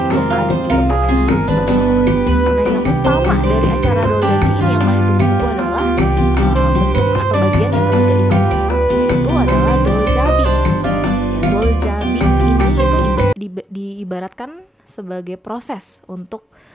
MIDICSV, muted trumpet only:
0, 0, Header, 1, 2, 480
1, 0, Start_track
1, 0, Key_signature, -3, "minor"
1, 0, Tempo, 390625
1, 128, Time_signature, 4, 2, 24, 8
1, 16377, End_track
2, 0, Start_track
2, 0, Title_t, "Muted trumpet"
2, 0, Program_c, 0, 59
2, 0, Note_on_c, 0, 67, 101
2, 148, Note_on_c, 0, 70, 89
2, 167, Note_off_c, 0, 67, 0
2, 620, Note_off_c, 0, 70, 0
2, 864, Note_on_c, 0, 70, 85
2, 970, Note_off_c, 0, 70, 0
2, 1105, Note_on_c, 0, 68, 97
2, 1579, Note_on_c, 0, 70, 87
2, 1598, Note_off_c, 0, 68, 0
2, 1812, Note_on_c, 0, 71, 94
2, 1831, Note_off_c, 0, 70, 0
2, 3495, Note_off_c, 0, 71, 0
2, 3502, Note_on_c, 0, 67, 79
2, 3949, Note_off_c, 0, 67, 0
2, 3994, Note_on_c, 0, 67, 84
2, 4054, Note_on_c, 0, 68, 75
2, 4073, Note_off_c, 0, 67, 0
2, 4120, Note_on_c, 0, 67, 79
2, 4139, Note_off_c, 0, 68, 0
2, 4227, Note_off_c, 0, 67, 0
2, 4234, Note_on_c, 0, 72, 85
2, 4713, Note_on_c, 0, 71, 86
2, 4732, Note_off_c, 0, 72, 0
2, 4945, Note_off_c, 0, 71, 0
2, 4952, Note_on_c, 0, 72, 94
2, 5171, Note_off_c, 0, 72, 0
2, 5190, Note_on_c, 0, 67, 91
2, 5633, Note_off_c, 0, 67, 0
2, 5673, Note_on_c, 0, 65, 88
2, 6339, Note_off_c, 0, 65, 0
2, 6396, Note_on_c, 0, 67, 90
2, 6863, Note_on_c, 0, 65, 95
2, 6882, Note_off_c, 0, 67, 0
2, 7355, Note_on_c, 0, 67, 86
2, 7374, Note_off_c, 0, 65, 0
2, 7821, Note_off_c, 0, 67, 0
2, 7829, Note_on_c, 0, 67, 89
2, 8045, Note_off_c, 0, 67, 0
2, 8052, Note_on_c, 0, 72, 108
2, 8501, Note_off_c, 0, 72, 0
2, 8527, Note_on_c, 0, 71, 96
2, 8779, Note_on_c, 0, 72, 106
2, 8797, Note_off_c, 0, 71, 0
2, 9004, Note_off_c, 0, 72, 0
2, 9012, Note_on_c, 0, 74, 109
2, 9460, Note_off_c, 0, 74, 0
2, 9487, Note_on_c, 0, 71, 104
2, 10206, Note_on_c, 0, 67, 98
2, 10224, Note_off_c, 0, 71, 0
2, 10685, Note_on_c, 0, 71, 106
2, 10704, Note_off_c, 0, 67, 0
2, 11407, Note_off_c, 0, 71, 0
2, 11637, Note_on_c, 0, 72, 106
2, 12111, Note_on_c, 0, 74, 109
2, 12129, Note_off_c, 0, 72, 0
2, 12610, Note_on_c, 0, 75, 116
2, 12628, Note_off_c, 0, 74, 0
2, 12835, Note_on_c, 0, 72, 109
2, 12854, Note_off_c, 0, 75, 0
2, 13305, Note_off_c, 0, 72, 0
2, 13312, Note_on_c, 0, 74, 93
2, 13765, Note_off_c, 0, 74, 0
2, 15009, Note_on_c, 0, 67, 92
2, 15453, Note_off_c, 0, 67, 0
2, 15459, Note_on_c, 0, 67, 91
2, 15572, Note_off_c, 0, 67, 0
2, 15699, Note_on_c, 0, 72, 112
2, 16157, Note_off_c, 0, 72, 0
2, 16185, Note_on_c, 0, 71, 108
2, 16377, Note_off_c, 0, 71, 0
2, 16377, End_track
0, 0, End_of_file